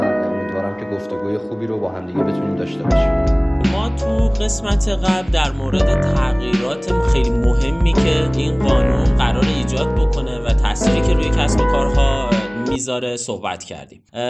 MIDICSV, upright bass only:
0, 0, Header, 1, 2, 480
1, 0, Start_track
1, 0, Tempo, 722892
1, 8, Time_signature, 4, 2, 24, 8
1, 8470, End_track
2, 0, Start_track
2, 0, Title_t, "Upright bass"
2, 0, Program_c, 0, 32
2, 1933, Note_on_c, 0, 37, 90
2, 2761, Note_off_c, 0, 37, 0
2, 2782, Note_on_c, 0, 32, 78
2, 3340, Note_off_c, 0, 32, 0
2, 3617, Note_on_c, 0, 31, 84
2, 3840, Note_off_c, 0, 31, 0
2, 3852, Note_on_c, 0, 30, 108
2, 4077, Note_off_c, 0, 30, 0
2, 4091, Note_on_c, 0, 33, 92
2, 4219, Note_off_c, 0, 33, 0
2, 4568, Note_on_c, 0, 34, 90
2, 5158, Note_off_c, 0, 34, 0
2, 5186, Note_on_c, 0, 34, 83
2, 5283, Note_off_c, 0, 34, 0
2, 5290, Note_on_c, 0, 36, 102
2, 5743, Note_off_c, 0, 36, 0
2, 5769, Note_on_c, 0, 35, 105
2, 6599, Note_off_c, 0, 35, 0
2, 7213, Note_on_c, 0, 33, 98
2, 7438, Note_off_c, 0, 33, 0
2, 7457, Note_on_c, 0, 33, 96
2, 7680, Note_off_c, 0, 33, 0
2, 7934, Note_on_c, 0, 32, 76
2, 8061, Note_off_c, 0, 32, 0
2, 8421, Note_on_c, 0, 32, 83
2, 8470, Note_off_c, 0, 32, 0
2, 8470, End_track
0, 0, End_of_file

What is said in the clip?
امیدوارم که گفتگوی خوبی رو با همدیگه بتونیم داشته باشیم. ما تو قسمت قبل در مورد تغییرات خیلی مهمی که این قانون قرار ایجاد بکنه و تأثیری که روی کسب و کارها می‌ذاره صحبت کردیم.